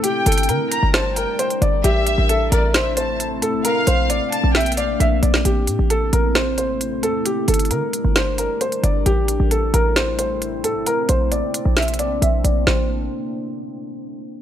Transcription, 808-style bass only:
X:1
M:4/4
L:1/16
Q:1/4=133
K:Aphr
V:1 name="808-style bass" clef=bass
z2 G,,,2 D, z2 G,,,4 z3 G,,,2 | A,,,3 A,,,3 A,,,8 A,, A,,, | z2 B,,,2 A,,, z2 B,,,4- B,,, B,,,2 B,,,2 | A,,,2 A,, A,,,3 A,,,8 E,,2 |
z2 G,,,2 D, z2 G,,,4 z3 G,,,2 | A,,,3 A,,,3 A,,,8 A,, A,,, | z2 B,,,2 A,,, z2 B,,,4- B,,, B,,,2 B,,,2 | A,,,4 z12 |]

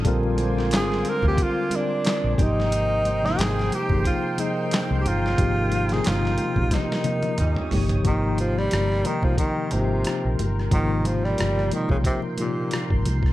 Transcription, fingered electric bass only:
X:1
M:4/4
L:1/16
Q:"Swing 16ths" 1/4=90
K:Ablyd
V:1 name="Fingered electric bass" clef=bass
B,,,4 A,,,2 z D,, z4 z B,,, A,,,2- | A,,,4 A,,,2 z G,,, z4 z C,, G,,,2 | A,,,4 G,,,2 z B,,, z4 E,, z G,,,2 | [K:Ab] A,,,4 G,,,2 z C,, z2 A,,,2 z B,,, G,,,2 |
A,,,4 G,,,2 z C,, z4 z A,,, C,,2 |]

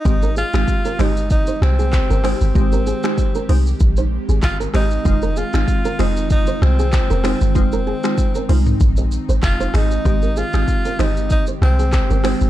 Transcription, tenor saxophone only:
X:1
M:4/4
L:1/8
Q:"Swing 16ths" 1/4=96
K:Ab
V:1 name="Tenor saxophone"
E F2 E E C3 | C4 z2 F E- | E F2 E E C3 | C4 z2 F E- |
E F2 E E C3 |]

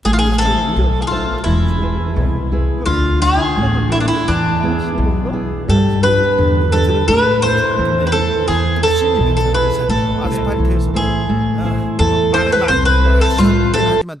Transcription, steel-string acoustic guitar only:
X:1
M:2/4
L:1/8
Q:1/4=86
K:Am
V:1 name="Steel-string acoustic guitar"
A, [Ace]2 [Ace] | E, [E^GB] B,, [EGB] | D, [DF] A, [DFA] | E, [B,E^G] B,, [B,EG] |
G, [DGB] D, [DGB] | A, [EAc] E, [EAc] | E, [EB] B,, [E^GB] | A, [EAc] E, [A,Ec] |
A, [Ec] E, [EAc] | C [Ace] G, [Ace] |]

